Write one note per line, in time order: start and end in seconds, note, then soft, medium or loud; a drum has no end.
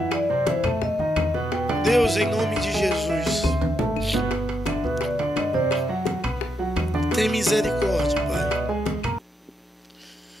0.00 0.58 F#2 medium
0.00 0.23 E3 medium
0.00 0.23 E4 medium
0.00 0.24 E5 medium
0.11 0.45 D5 medium
0.11 high bongo medium
0.11 high conga soft
0.11 high timbale loud
0.11 claves medium
0.29 0.44 C3 medium
0.29 0.44 C4 medium
0.29 0.44 C5 medium
0.29 high bongo soft
0.29 high conga soft
0.47 0.61 E3 medium
0.47 0.61 E4 medium
0.47 0.63 C5 medium
0.47 0.62 E5 medium
0.47 high bongo medium
0.47 high conga loud
0.47 high timbale medium
0.63 0.96 F2 medium
0.63 0.93 A3 medium
0.63 0.93 A4 medium
0.63 0.73 E5 medium
0.63 0.93 A5 medium
0.63 high conga soft
0.63 low conga medium
0.63 high timbale medium
0.63 claves medium
0.82 1.31 D#5 medium
0.82 high bongo medium
0.82 high conga soft
0.82 low conga medium
0.98 1.15 F2 medium
0.98 1.28 D#3 medium
0.98 1.28 D#4 medium
0.98 1.28 D#5 medium
0.98 high bongo soft
0.98 high conga soft
1.16 1.98 E2 loud
1.16 high bongo soft
1.16 low bongo medium
1.16 high conga medium
1.16 high timbale medium
1.16 low timbale medium
1.16 claves medium
1.34 1.48 B2 medium
1.34 1.48 B3 medium
1.34 1.49 B4 medium
1.34 high bongo soft
1.34 high conga medium
1.52 1.66 B2 medium
1.52 1.66 B3 medium
1.52 1.66 B4 medium
1.52 1.88 G5 loud
1.52 high bongo medium
1.52 high conga soft
1.52 high timbale medium
1.69 1.98 D3 medium
1.69 1.98 D4 medium
1.69 1.98 D5 medium
1.69 high bongo soft
1.69 high conga soft
1.69 high timbale medium
1.86 2.05 F#5 medium
1.86 high bongo medium
1.86 high conga loud
1.86 high timbale medium
1.86 claves medium
2.03 2.52 G2 loud
2.03 2.18 E3 medium
2.03 2.18 E4 medium
2.03 2.19 E5 medium
2.03 2.71 E5 medium
2.03 high conga soft
2.21 2.36 B2 medium
2.21 2.36 B3 medium
2.21 2.36 B4 medium
2.21 high bongo medium
2.21 high conga soft
2.21 high timbale medium
2.38 2.68 D3 medium
2.38 2.68 D4 medium
2.38 2.68 D5 medium
2.38 high bongo soft
2.38 high conga soft
2.38 high timbale medium
2.56 3.38 C#2 medium
2.56 high bongo soft
2.56 low bongo medium
2.56 high conga soft
2.56 high timbale medium
2.56 claves medium
2.74 3.03 G#3 medium
2.74 3.03 G#4 medium
2.74 3.10 D#5 medium
2.74 3.03 G#5 medium
2.74 high bongo soft
2.74 high conga medium
2.91 high bongo medium
2.91 high conga soft
2.91 high timbale loud
2.91 claves medium
3.09 3.23 E3 medium
3.09 3.23 E4 medium
3.09 3.24 E5 medium
3.09 4.10 E5 medium
3.09 high bongo soft
3.09 high conga soft
3.26 3.41 G#3 medium
3.26 3.41 G#4 medium
3.26 3.41 G#5 medium
3.26 high bongo medium
3.26 high conga loud
3.26 high timbale medium
3.43 3.76 D2 medium
3.43 3.72 C4 medium
3.43 3.72 C5 medium
3.43 3.72 C6 medium
3.43 high bongo medium
3.43 high conga medium
3.43 high timbale medium
3.43 claves medium
3.61 high conga medium
3.61 high timbale medium
3.79 3.95 A1 medium
3.79 4.08 A3 medium
3.79 4.08 A4 medium
3.79 4.08 A5 medium
3.79 low bongo medium
3.79 low conga medium
3.79 low timbale medium
3.96 4.78 G1 medium
3.96 low bongo medium
3.96 claves medium
4.13 4.28 B2 loud
4.13 4.28 B3 loud
4.13 4.29 B4 medium
4.13 low bongo medium
4.13 low conga medium
4.13 low timbale medium
4.31 4.60 B2 medium
4.31 4.60 B3 medium
4.31 4.60 B4 medium
4.31 high bongo medium
4.31 high conga soft
4.31 high timbale medium
4.49 high bongo soft
4.49 high conga soft
4.49 high timbale medium
4.66 4.81 D3 medium
4.66 4.81 D4 medium
4.66 4.81 D5 medium
4.66 5.00 E5 medium
4.66 high bongo medium
4.66 high conga medium
4.66 high timbale medium
4.66 claves medium
4.84 5.33 D2 medium
4.84 5.13 B2 medium
4.84 5.13 B3 medium
4.84 5.13 B4 medium
4.84 high conga soft
5.01 5.35 D5 medium
5.01 high bongo medium
5.01 high conga soft
5.01 high timbale medium
5.19 5.48 D3 medium
5.19 5.48 D4 medium
5.19 5.48 D5 medium
5.19 high bongo soft
5.19 high conga soft
5.19 high timbale medium
5.36 6.18 F#2 medium
5.36 5.54 D#5 medium
5.36 high bongo soft
5.36 low bongo medium
5.36 high conga soft
5.36 high timbale medium
5.36 low timbale medium
5.36 claves medium
5.53 5.83 C3 medium
5.53 5.83 C4 medium
5.53 5.83 C5 medium
5.53 5.72 D5 medium
5.53 high bongo soft
5.53 high conga medium
5.71 5.89 E5 medium
5.71 high bongo medium
5.71 high conga soft
5.71 high timbale loud
5.71 claves medium
5.88 6.18 F#3 medium
5.88 6.18 F#4 medium
5.88 6.18 F#5 medium
5.88 high bongo soft
5.88 high conga soft
6.05 high bongo medium
6.05 high conga medium
6.05 high timbale medium
6.23 6.73 B1 medium
6.23 6.52 B3 medium
6.23 6.53 B4 medium
6.23 6.53 B5 medium
6.23 high conga soft
6.23 low conga medium
6.23 high timbale medium
6.23 claves medium
6.41 high bongo medium
6.41 high conga soft
6.59 6.88 F#3 medium
6.59 6.88 F#4 medium
6.59 6.88 F#5 medium
6.59 high bongo soft
6.59 high conga soft
6.76 7.58 E2 medium
6.76 high bongo soft
6.76 low bongo medium
6.76 high conga medium
6.76 high timbale medium
6.76 low timbale medium
6.76 claves medium
6.94 7.08 D3 medium
6.94 7.09 D4 medium
6.94 7.09 D5 medium
6.94 high bongo soft
6.94 high conga medium
7.11 7.40 B2 medium
7.11 7.41 B3 medium
7.11 7.41 B4 medium
7.11 high bongo medium
7.11 high timbale medium
7.29 high bongo soft
7.29 high conga soft
7.29 high timbale medium
7.46 7.61 D3 medium
7.46 7.61 D4 medium
7.46 7.62 D5 medium
7.46 7.80 E5 medium
7.46 high bongo medium
7.46 high conga medium
7.46 high timbale medium
7.46 claves medium
7.64 8.13 B1 loud
7.64 7.93 B2 medium
7.64 7.93 B3 medium
7.64 7.93 B4 medium
7.64 high conga soft
7.81 8.15 D5 medium
7.81 high bongo medium
7.81 high conga soft
7.81 high timbale medium
7.99 8.28 D3 medium
7.99 8.28 D4 medium
7.99 8.28 D5 medium
7.99 high bongo soft
7.99 high conga soft
7.99 high timbale medium
8.16 8.98 C#2 loud
8.16 8.34 E5 medium
8.16 high bongo soft
8.16 low bongo medium
8.16 high conga soft
8.16 high timbale loud
8.16 claves medium
8.34 8.63 B2 medium
8.34 8.63 B3 loud
8.34 8.63 B4 medium
8.34 8.52 D5 medium
8.34 high bongo soft
8.34 high conga medium
8.51 8.69 D#5 medium
8.51 high bongo medium
8.51 high timbale loud
8.51 claves medium
8.69 8.98 G#3 medium
8.69 8.98 G#4 medium
8.69 8.98 G#5 medium
8.69 high bongo soft
8.69 high conga soft
8.86 high bongo medium
8.86 high conga loud
8.86 high timbale medium
9.03 9.19 F#2 medium
9.03 9.19 A#3 medium
9.03 9.19 A#4 medium
9.03 9.19 A#5 medium
9.03 high conga soft
9.03 low conga medium
9.03 high timbale medium
9.03 claves medium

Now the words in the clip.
Deus, em nome de Jesus, tem misericórdia, Pai.